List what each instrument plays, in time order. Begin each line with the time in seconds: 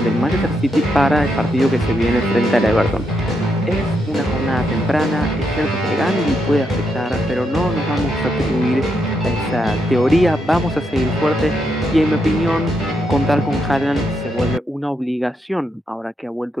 0.00 picked electric bass A1, distorted electric guitar A2 E3
0.21 muted distorted electric guitar stroke, muted picked electric bass stroke
0.29 picked electric bass C2, distorted electric guitar C3 G3, kick, open hi-hat
0.41 picked electric bass A1, distorted electric guitar A2 E3
0.73 snare, open hi-hat
0.83 picked electric bass G1, distorted electric guitar G2 D3 G3, kick
1.04 picked electric bass A1, distorted electric guitar A2 E3
1.15 picked electric bass A1, distorted electric guitar A2 E3, kick, open hi-hat
1.24 picked electric bass D2, distorted electric guitar D3 A3
1.35 picked electric bass A1, distorted electric guitar A2 E3
1.46 muted distorted electric guitar stroke, muted picked electric bass stroke
1.57 picked electric bass A1, distorted electric guitar A2 E3, snare, open hi-hat
1.79 picked electric bass A1, distorted electric guitar A2 E3, kick
1.89 muted distorted electric guitar stroke, muted picked electric bass stroke
2.00 picked electric bass D2, distorted electric guitar D3 A3 D4, kick, open hi-hat
2.21 picked electric bass G2, distorted electric guitar G3 D4 G4
2.44 snare, open hi-hat
2.66 picked electric bass A1, distorted electric guitar A2 E3 A3, kick
2.86 kick, open hi-hat
3.08 picked electric bass A1, distorted electric guitar A2 E3
3.19 picked electric bass A1, distorted electric guitar A2 E3, kick
3.28 picked electric bass A1, distorted electric guitar A2 E3, snare, open hi-hat
3.41 picked electric bass A1, distorted electric guitar A2 E3
3.62 muted distorted electric guitar stroke, muted picked electric bass stroke
3.71 picked electric bass C2, distorted electric guitar C3 G3, kick, open hi-hat
3.81 picked electric bass A1, distorted electric guitar A2 E3
4.14 snare, open hi-hat
4.24 picked electric bass G1, distorted electric guitar G2 D3 G3, kick
4.47 picked electric bass A1, distorted electric guitar A2 E3
4.57 picked electric bass A1, distorted electric guitar A2 E3, kick, open hi-hat
4.68 picked electric bass D2, distorted electric guitar D3 A3
4.78 picked electric bass A1, distorted electric guitar A2 E3
4.89 muted distorted electric guitar stroke, muted picked electric bass stroke
4.99 picked electric bass A1, distorted electric guitar A2 E3, snare, open hi-hat
5.21 picked electric bass A1, distorted electric guitar A2 E3, kick
5.31 muted picked electric bass stroke, muted distorted electric guitar stroke
5.41 picked electric bass D2, distorted electric guitar D3 A3 D4, kick, open hi-hat
5.62 picked electric bass G2, distorted electric guitar G3 D4 G4
5.84 electric slide guitar F#5, snare
5.97 snare
6.05 picked electric bass A1, distorted electric guitar A2 E3 A3, electric slide guitar E5, snare
6.17 snare
6.26 picked electric bass A1, distorted electric guitar A2 E3, electric slide guitar C#5, kick, snare, crash
6.38 picked electric bass A1, distorted electric guitar A2 E3
6.56 electric slide guitar E5, muted picked electric bass stroke, muted distorted electric guitar stroke
6.70 picked electric bass A1, distorted electric guitar A2 E3, kick, snare, open hi-hat
6.86 electric slide guitar C#5
7.06 electric slide guitar C#5
7.12 picked electric bass A1, distorted electric guitar A2 E3, kick, snare, open hi-hat
7.23 muted distorted electric guitar stroke, muted picked electric bass stroke
7.28 electric slide guitar C#5
7.55 picked electric bass A1, distorted electric guitar A2 E3, kick, snare, open hi-hat
7.65 picked electric bass A1, distorted electric guitar A2 E3
7.71 picked electric bass A1, electric slide guitar B4
7.76 distorted electric guitar A2 E3 A3
7.97 picked electric bass A1, distorted electric guitar A2 E3, kick, snare, open hi-hat
8.07 picked electric bass D2, distorted electric guitar D3 A3 D4
8.12 electric slide guitar A4
8.37 picked electric bass G1, distorted electric guitar G2 D3, kick, snare, open hi-hat
8.48 picked electric bass A1, distorted electric guitar A2 E3
8.61 picked electric bass A1, distorted electric guitar A2 E3
8.71 picked electric bass A1, distorted electric guitar A2 E3
8.82 picked electric bass C2, distorted electric guitar C3 G3, kick, snare, open hi-hat
8.94 picked electric bass A1, distorted electric guitar A2 E3
9.03 picked electric bass D2, distorted electric guitar D3 A3
9.13 picked electric bass A1, distorted electric guitar A2 E3
9.21 electric slide guitar A5, kick, snare, open hi-hat
9.35 picked electric bass G2, distorted electric guitar G3 D4
9.42 picked electric bass A1, electric slide guitar F#5
9.46 distorted electric guitar A2 E3
9.56 muted picked electric bass stroke, muted distorted electric guitar stroke
9.64 distorted electric guitar A2 E3, electric slide guitar E5, kick, snare, open hi-hat
9.68 picked electric bass A1
9.75 picked electric bass A1, distorted electric guitar A2 E3
9.94 electric slide guitar F#5, muted distorted electric guitar stroke
9.99 muted picked electric bass stroke
10.08 picked electric bass A1, distorted electric guitar A2 E3, kick, snare, open hi-hat
10.27 electric slide guitar E5
10.50 picked electric bass A1, distorted electric guitar A2 E3, electric slide guitar E5, kick, snare, open hi-hat
10.63 muted distorted electric guitar stroke, muted picked electric bass stroke
10.68 electric slide guitar E5
10.95 picked electric bass A1, distorted electric guitar A2 E3, kick, snare, open hi-hat
11.05 picked electric bass A1, distorted electric guitar A2 E3
11.12 electric slide guitar C#5
11.16 picked electric bass A1, distorted electric guitar A2 E3 A3
11.39 picked electric bass A1, distorted electric guitar A2 E3, kick, snare, open hi-hat
11.49 picked electric bass D2, distorted electric guitar D3 A3 D4
11.56 electric slide guitar B4
11.80 picked electric bass G1, distorted electric guitar G2 D3, kick, snare, open hi-hat
11.92 picked electric bass A1, distorted electric guitar A2 E3
12.02 distorted electric guitar A2 E3
12.06 picked electric bass A1
12.15 picked electric bass A1, distorted electric guitar A2 E3
12.23 picked electric bass C2, distorted electric guitar C3 G3, kick, snare, open hi-hat
12.35 picked electric bass A1, distorted electric guitar A2 E3
12.46 picked electric bass D2, distorted electric guitar D3 A3
12.57 picked electric bass A1, distorted electric guitar A2 E3
12.67 kick, snare, open hi-hat
12.79 picked electric bass G2, distorted electric guitar G3 D4
12.88 picked electric bass A1, distorted electric guitar A2 E3, electric slide guitar F#5
13.00 muted picked electric bass stroke, muted distorted electric guitar stroke
13.10 picked electric bass A1, distorted electric guitar A2 E3, kick, snare, open hi-hat
13.20 picked electric bass A1, distorted electric guitar A2 E3
13.41 muted distorted electric guitar stroke, muted picked electric bass stroke
13.50 picked electric bass A1, distorted electric guitar A2 E3, kick, snare, open hi-hat
13.74 electric slide guitar E5
13.95 picked electric bass A1, distorted electric guitar A2 E3, electric slide guitar C#5, kick, snare, open hi-hat
14.07 muted picked electric bass stroke, muted distorted electric guitar stroke
14.38 picked electric bass A1, distorted electric guitar A2 E3, electric slide guitar E5, kick, snare, open hi-hat
14.49 picked electric bass A1, distorted electric guitar A2 E3